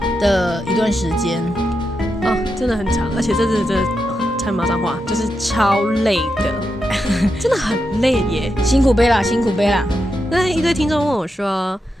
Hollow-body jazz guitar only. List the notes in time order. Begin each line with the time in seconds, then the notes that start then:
0.02 A#4
0.67 A#4
1.11 G#4
1.55 G#4
1.99 E4
2.22 F#4
2.86 A#4
3.31 C5
3.75 C5
3.97 C#5
4.20 C5
4.62 A#4
5.07 A#4
5.50 C#5
5.71 C#5
6.16 C5
6.37 D#5
6.82 D#5
7.71 A#4
8.14 G#4
8.57 G#4
9.00 A#4
9.22 A#4
9.67 G#4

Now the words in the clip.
的一段时间。哦，真的很长，而且这次真的哦差点骂脏话，就是超累的， 真的很累耶。辛苦贝啦，辛苦贝啦。那一堆听众问我说